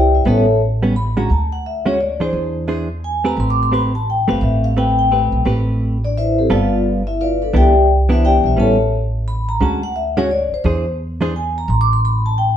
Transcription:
Already playing: upright bass C2, vibraphone G4 D5 E5 G5
0.15 vibraphone E4 B4 C5 E5
0.25 upright bass A1, hollow-body jazz guitar G3 B3 C#4, vibraphone A4 C#5 E5 A5
0.82 hollow-body jazz guitar G3 B3 C#4
0.96 vibraphone B5
1.17 hollow-body jazz guitar D3 G#3 C#4 F#4, vibraphone A#5
1.30 upright bass D2, vibraphone A5
1.52 vibraphone F#5
1.66 vibraphone E5
1.85 hollow-body jazz guitar D3 G#3 C#4 F#4, vibraphone C#5
2.01 vibraphone D5
2.20 hollow-body jazz guitar E3 D4 G#4 C5, vibraphone C5
2.33 upright bass E2
2.68 hollow-body jazz guitar E3 D4 G#4 C5
3.04 vibraphone G#5
3.24 hollow-body jazz guitar A3 C4 G4 B4, vibraphone A#5
3.37 upright bass A1, vibraphone C6
3.50 vibraphone D6
3.63 vibraphone C6
3.72 hollow-body jazz guitar A3 C4 G4 B4, vibraphone B5
3.95 vibraphone A5
4.10 vibraphone G5
4.28 upright bass G1, hollow-body jazz guitar A3 C4 G4 B4, vibraphone F5
4.41 upright bass A1, vibraphone E5
4.64 vibraphone F5
4.76 hollow-body jazz guitar A3 C4 G4 B4, vibraphone G5
4.99 vibraphone G5
5.11 hollow-body jazz guitar A3 C4 G4 B4
5.32 upright bass A#1
5.45 upright bass A1, hollow-body jazz guitar A3 C4 G4 B4
6.04 vibraphone D4 D5
6.17 vibraphone E4 B4 C5 E5
6.39 vibraphone C4 G4 A4 C5
6.50 upright bass G1, hollow-body jazz guitar G3 B3 F4 A4, vibraphone F4 B4 D5 F5
7.07 vibraphone E4 E5
7.21 vibraphone F4 B4 D5 F5
7.42 vibraphone D4 A4 B4 D5
7.53 upright bass C2, hollow-body jazz guitar E3 B3 D4, vibraphone G4 D5 E5 G5
8.09 hollow-body jazz guitar E3 B3 D4, vibraphone E4 B4 C5 E5
8.25 vibraphone G4 D5 E5 G5
8.44 upright bass B1, vibraphone E4 B4 C5 E5
8.56 upright bass A1, hollow-body jazz guitar G3 B3 C#4, vibraphone A4 C#5 E5 A5
9.28 vibraphone B5
9.49 vibraphone A#5
9.60 upright bass D2, hollow-body jazz guitar D3 G#3 C#4 F#4, vibraphone A5
9.83 vibraphone F#5
9.96 vibraphone E5
10.17 hollow-body jazz guitar D3 G#3 C#4 F#4, vibraphone C#5
10.31 vibraphone D5
10.52 vibraphone C5, muted upright bass stroke
10.64 upright bass E2, hollow-body jazz guitar E3 D4 G#4 C5
11.21 hollow-body jazz guitar E3 D4 G#4 C5
11.36 vibraphone G#5
11.58 vibraphone A#5
11.68 upright bass A1, vibraphone C6
11.81 vibraphone D6
11.93 vibraphone C6
12.05 vibraphone B5
12.26 vibraphone A5
12.38 vibraphone G5

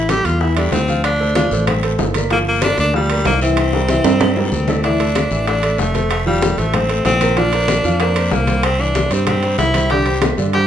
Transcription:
Already playing: fingered electric bass A1, tenor saxophone E4
0.09 grand piano G3 G4 A4, tenor saxophone G4, high bongo, high conga, high timbale, low timbale, short guiro, claves
0.25 fingered electric bass E2, tenor saxophone F4, high bongo, high conga, high timbale, short guiro
0.41 grand piano E3 E4 E5, tenor saxophone E4, high bongo, high conga, long guiro
0.57 grand piano G3 G4 A4, tenor saxophone D4, high bongo, high timbale, claves
0.72 fingered electric bass D2, tenor saxophone C4, high bongo, low bongo, high conga, high timbale, low timbale, short guiro
0.87 grand piano F3 F4 F5, high bongo, high conga, short guiro
1.04 tenor saxophone D4, high bongo, high conga, high timbale, long guiro, claves
1.19 grand piano A3 A4 C5, high conga
1.35 grand piano F3 F4 F5, tenor saxophone D4, high bongo, high conga, high timbale, low timbale, short guiro
1.51 fingered electric bass A1, grand piano A3 A4 C5, high bongo, high conga, short guiro
1.67 tenor saxophone C4, high bongo, high conga, low conga, high timbale, long guiro, claves
1.83 grand piano A3 A4 C5, high conga, high timbale
1.98 fingered electric bass G1, high bongo, low bongo, high conga, low timbale, short guiro
2.14 grand piano A#3 A#4 D5, high bongo, high conga, high timbale, short guiro, claves
2.30 grand piano F3 F4 F5, tenor saxophone A#3, high bongo, high conga, high timbale, long guiro
2.46 tenor saxophone A#3, high conga
2.62 grand piano A#3 A#4 D5, tenor saxophone D4, high bongo, high conga, high timbale, low timbale, short guiro, claves
2.78 fingered electric bass D2, tenor saxophone D4, high bongo, high conga, high timbale, short guiro
2.94 grand piano F3 F4 F5, tenor saxophone G3, high bongo, high conga, long guiro
3.10 grand piano A#3 A#4 D5, high bongo, high timbale, claves
3.25 fingered electric bass C2, tenor saxophone A#3, high bongo, low bongo, high conga, high timbale, low timbale, short guiro
3.41 grand piano E3 E4 E5, tenor saxophone C4, high bongo, high conga, short guiro
3.57 high bongo, high timbale, long guiro, claves
3.73 grand piano G3 G4 A#4, high bongo, high conga
3.88 grand piano E3 E4 E5, high conga, high timbale, low timbale, short guiro
4.04 fingered electric bass G2, grand piano G3 G4 A#4, low bongo, high conga, high timbale, short guiro
4.20 low bongo, high conga, low conga, high timbale, long guiro, claves
4.36 grand piano G3 G4 A#4, low bongo, high conga, low timbale
4.52 fingered electric bass D2, tenor saxophone C4, high conga, short guiro
4.68 grand piano A3 A4 D5, low bongo, high conga, low timbale, short guiro, claves
4.84 grand piano E3 E4 E5, tenor saxophone D4, high bongo, high conga, high timbale, long guiro
4.99 grand piano A3 A4 D5, high bongo, high conga, high timbale
5.15 high bongo, high conga, high timbale, short guiro, claves
5.31 fingered electric bass A1, grand piano E3 E4 E5, high conga, short guiro
5.46 grand piano A3 A4 D5, tenor saxophone D4, high bongo, high conga, high timbale, long guiro
5.63 grand piano A3 A4 D5, high bongo, high conga, high timbale, claves
5.78 fingered electric bass F1, tenor saxophone A3, high bongo, low bongo, high conga, short guiro
5.94 grand piano A3 A4 C5, high bongo, high conga, high timbale, short guiro
6.10 tenor saxophone A3, high bongo, high conga, high timbale, long guiro, claves
6.26 grand piano F3 F4 F5, tenor saxophone G3, high bongo, high conga
6.42 high bongo, high conga, high timbale, short guiro
6.58 fingered electric bass A1, grand piano A3 A4 C5, tenor saxophone A3, high bongo, high timbale, short guiro
6.73 grand piano A3 A4 C5, tenor saxophone C4, high bongo, high conga, low conga, high timbale, long guiro, claves
6.89 grand piano A3 A4 C5, high conga, high timbale
7.05 fingered electric bass A#1, tenor saxophone C4, high bongo, low bongo, high conga, high timbale, low timbale, short guiro
7.21 grand piano A#3 A#4 C5, high bongo, high conga, high timbale, short guiro, claves
7.37 grand piano F3 F4 F5, tenor saxophone D4, high bongo, high conga, high timbale, long guiro
7.52 grand piano A#3 A#4 C5, high bongo, high conga, high timbale
7.68 high bongo, high conga, high timbale, short guiro, claves
7.84 fingered electric bass F2, grand piano F3 F4 F5, high conga, short guiro
8.00 grand piano A#3 A#4 C5, tenor saxophone D4, high bongo, high conga, high timbale, long guiro
8.15 grand piano A#3 A#4 C5, high conga, high timbale, claves
8.31 fingered electric bass C2, tenor saxophone A#3, high bongo, low bongo, high conga, low timbale, short guiro
8.47 grand piano G3 G4 C5, high bongo, high conga, high timbale, short guiro
8.63 tenor saxophone C4, high bongo, high conga, high timbale, long guiro, claves
8.79 grand piano E3 E4 E5, tenor saxophone D4, high bongo, high conga
8.95 high bongo, high conga, high timbale, short guiro
9.11 fingered electric bass G2, grand piano G3 G4 C5, tenor saxophone C4, high bongo, high timbale, short guiro
9.26 grand piano G3 G4 C5, tenor saxophone C4, high bongo, high conga, low conga, high timbale, long guiro, claves
9.43 grand piano G3 G4 C5, high conga, high timbale
9.58 fingered electric bass C2, tenor saxophone E4, high bongo, low bongo, high conga, high timbale, low timbale, short guiro
9.74 grand piano G3 G4 C5, high bongo, high conga, high timbale, short guiro, claves
9.90 grand piano D3 D4 D5, tenor saxophone G4, high bongo, high conga, high timbale, long guiro
10.06 grand piano G3 G4 C5, high bongo, high conga, high timbale
10.22 high bongo, high conga, high timbale, short guiro, claves
10.37 fingered electric bass G2, grand piano D3 D4 D5, high conga, short guiro
10.53 grand piano G3 G4 C5, tenor saxophone G4, high bongo, high conga, high timbale, long guiro

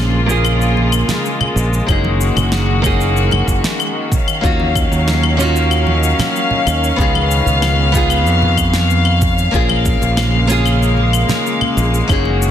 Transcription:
Already playing: fingered electric bass A#1, string section C#3 G#3 A#3 F4, nylon-string guitar A#3 C#4 F4 G#4
0.26 nylon-string guitar A#3 C#4 F4, cabasa
0.31 nylon-string guitar G#4
0.45 cabasa, claves
0.61 cabasa
0.77 high conga
0.92 cabasa, claves
1.09 snare, high conga, low conga, cabasa
1.25 cabasa
1.41 low conga, claves
1.56 fingered electric bass A#1, cabasa
1.73 cabasa
1.87 fingered electric bass F#1, string section D#3 A#3 F#4, nylon-string guitar A#3 C#4 D#4, kick, cabasa, claves
1.91 nylon-string guitar G#4
2.05 high conga
2.21 cabasa
2.36 fingered electric bass F#1, low conga, cabasa, claves
2.52 snare, cabasa
2.82 nylon-string guitar A#3 C#4 D#4, kick, cabasa, claves
2.86 nylon-string guitar G#4
3.01 cabasa
3.17 cabasa
3.31 high conga, low conga, claves
3.47 fingered electric bass F#1, kick, cabasa
3.64 snare, high conga, cabasa
3.80 cabasa, claves
4.12 string section F#3 C#4 F5, kick, low conga, cabasa
4.28 cabasa, claves
4.41 fingered electric bass D#2, nylon-string guitar A#3 C#4 F4, kick, cabasa
4.46 nylon-string guitar F#4
4.60 high conga
4.75 kick, cabasa, claves
4.92 fingered electric bass D#2, cabasa
5.08 snare, cabasa
5.23 claves
5.37 nylon-string guitar A#3 C#4 F4, cabasa
5.42 nylon-string guitar F#4
5.56 cabasa
5.71 cabasa, claves
5.87 high conga
6.04 cabasa
6.19 snare, high conga, low conga, cabasa, claves
6.36 cabasa
6.51 low conga
6.67 fingered electric bass D#2, cabasa, claves
6.84 cabasa
6.96 fingered electric bass C#2, nylon-string guitar B3 D#4 F4, string section B3, kick, cabasa
7.01 nylon-string guitar G#4
7.15 high conga, claves
7.31 cabasa
7.46 fingered electric bass C#2, low conga, cabasa
7.62 snare, cabasa, claves
7.92 nylon-string guitar B3 D#4 F4, kick, cabasa
7.96 nylon-string guitar G#4
8.10 cabasa, claves
8.26 fingered electric bass F2, cabasa
8.42 high conga, low conga
8.58 kick, cabasa, claves
8.74 snare, high conga, cabasa
8.90 cabasa
9.05 claves
9.21 kick, low conga, cabasa
9.38 cabasa
9.51 fingered electric bass A#1, string section C#3 G#3 A#3, nylon-string guitar A#3 C#4 F4, kick, cabasa
9.55 nylon-string guitar G#4
9.69 high conga, claves
9.86 kick, cabasa
10.02 fingered electric bass A#1, cabasa
10.17 snare, cabasa, claves
10.47 nylon-string guitar A#3 C#4 F4, cabasa
10.52 nylon-string guitar G#4
10.66 cabasa, claves
10.83 cabasa
10.97 high conga
11.13 cabasa, claves
11.29 snare, high conga, low conga, cabasa
11.46 cabasa
11.61 low conga, claves
11.77 fingered electric bass A#1, cabasa
11.94 cabasa
12.08 fingered electric bass F#1, string section D#3 F#4, nylon-string guitar A#3 C#4 D#4, kick, cabasa, claves
12.12 nylon-string guitar G#4
12.25 high conga
12.42 cabasa

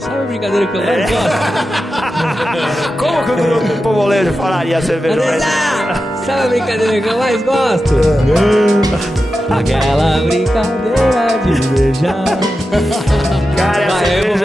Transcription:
Already playing: ambient pad G#2 F#3 B3
0.02 tine electric piano G#3 D#4 F#4 A#4 B4
0.49 tine electric piano G#3 D#4 F#4
0.55 tine electric piano A#4 B4
2.62 tine electric piano C#3 C#4 E4 B4 D#5, ambient pad C#3 E4 D#5
3.10 tine electric piano C#3 C#4 E4
3.16 tine electric piano B4 D#5
5.24 ambient pad G2 F3 A#3 A5, tine electric piano G3 D4 A4 A#4 F5
5.72 tine electric piano G3 D4 A4
5.77 tine electric piano A#4 F5
7.21 nylon-string guitar C5
7.54 nylon-string guitar A#4
7.84 fingered electric bass G#1, tine electric piano G#3 B3 D#4 F#4 A#4, kick, shaker
8.02 closed hi-hat, low conga, shaker
8.19 nylon-string guitar G#4
8.32 fingered electric bass B1, tine electric piano G#3 D#4 F#4, closed hi-hat
8.36 tine electric piano B3 A#4, low woodblock, shaker
8.51 nylon-string guitar F#4, shaker
8.68 closed hi-hat, shaker
8.83 fingered electric bass D#2, kick, cross-stick
9.01 closed hi-hat, shaker
9.16 nylon-string guitar A#4, kick, shaker
9.33 closed hi-hat, low woodblock, shaker
9.48 fingered electric bass G#2, low conga
9.65 fingered electric bass G#1, closed hi-hat, high conga, shaker
9.81 nylon-string guitar G#4, cross-stick, shaker
9.98 closed hi-hat, low conga, shaker
10.14 fingered electric bass D#2, nylon-string guitar A#4
10.30 closed hi-hat, high conga, low woodblock, shaker
10.45 tine electric piano G#3 B3 D#4 F#4 A#4, kick, shaker
10.63 closed hi-hat, low conga, shaker
10.79 high conga
10.93 fingered electric bass B1, tine electric piano G#3 D#4 F#4, closed hi-hat
10.97 tine electric piano B3 G#4, shaker
11.11 shaker
11.28 closed hi-hat, low woodblock, shaker
11.44 fingered electric bass D#2
11.62 closed hi-hat, shaker
11.76 kick, shaker
11.94 closed hi-hat, shaker
12.09 low conga
12.26 closed hi-hat, high conga, low woodblock, shaker
12.42 nylon-string guitar B4, cross-stick, shaker
12.59 closed hi-hat, low conga, shaker
12.74 fingered electric bass D#2, nylon-string guitar G#4, high conga
12.92 closed hi-hat, shaker
13.06 fingered electric bass C#2, tine electric piano C#3 C#4 E4 B4 D#5, kick, shaker
13.24 closed hi-hat, low conga, low woodblock, shaker
13.41 nylon-string guitar F#4
13.54 fingered electric bass E2, tine electric piano C#3 C#4 E4, closed hi-hat, shaker
13.60 tine electric piano B4 D#5
13.74 shaker
13.89 closed hi-hat, shaker
14.04 fingered electric bass G#1, kick, cross-stick

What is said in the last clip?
Sabe a brincadeira que eu mais é. gosto? Como que o Grupo Molejo falaria a cerveja mais... Sabe a brincadeira que eu mais gosto? É. Não. Aquela brincadeira de beijar. Cara, a cerveja...